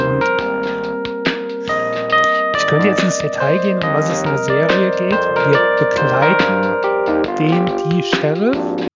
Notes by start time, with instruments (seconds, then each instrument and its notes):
Already playing: analog synth bass D#2, tine electric piano C#3 F3 G3 C4 A#4 C5
0.21 tine electric piano A#4, closed hi-hat
0.39 analog synth bass G#1, tine electric piano G3 A#3 C4, kick, closed hi-hat
0.63 snare, closed hi-hat
0.84 closed hi-hat
1.05 kick, closed hi-hat
1.25 snare, clap, closed hi-hat
1.49 closed hi-hat
1.68 analog synth bass A#1, tine electric piano D#5, kick, closed hi-hat
1.93 snare, closed hi-hat
2.10 tine electric piano D#5, closed hi-hat
2.35 closed hi-hat
2.54 analog synth bass G#1, tine electric piano D5, kick, closed hi-hat
2.79 analog synth bass G#2, closed hi-hat
2.97 snare, clap, closed hi-hat
3.20 kick, closed hi-hat
3.40 tine electric piano C5, open hi-hat
3.64 closed hi-hat
3.82 analog synth bass D#2, tine electric piano F3 G3 C4 D#5, kick, closed hi-hat
4.06 snare, closed hi-hat
4.24 tine electric piano A#4, kick, closed hi-hat
4.48 tine electric piano D5, kick, closed hi-hat
4.69 tine electric piano C5, snare, clap, closed hi-hat
4.92 closed hi-hat
5.11 analog synth bass F2, tine electric piano C5, kick, closed hi-hat
5.36 tine electric piano A#4, snare, closed hi-hat
5.53 tine electric piano D5, closed hi-hat
5.77 closed hi-hat
5.96 analog synth bass D#2, tine electric piano C5, kick, closed hi-hat
6.21 analog synth bass D#3, tine electric piano A#4, closed hi-hat
6.39 analog synth bass G2, snare, clap, closed hi-hat
6.63 closed hi-hat
6.83 tine electric piano G4, closed hi-hat
7.06 analog synth bass D#2, tine electric piano D#4, closed hi-hat
7.24 analog synth bass G1, tine electric piano F4, kick, closed hi-hat
7.49 tine electric piano G4, snare, closed hi-hat
7.67 kick, closed hi-hat
7.91 kick, closed hi-hat
8.12 snare, clap, closed hi-hat
8.35 closed hi-hat
8.53 analog synth bass G#1, tine electric piano F3 A#3 D4, kick, closed hi-hat
8.78 snare, closed hi-hat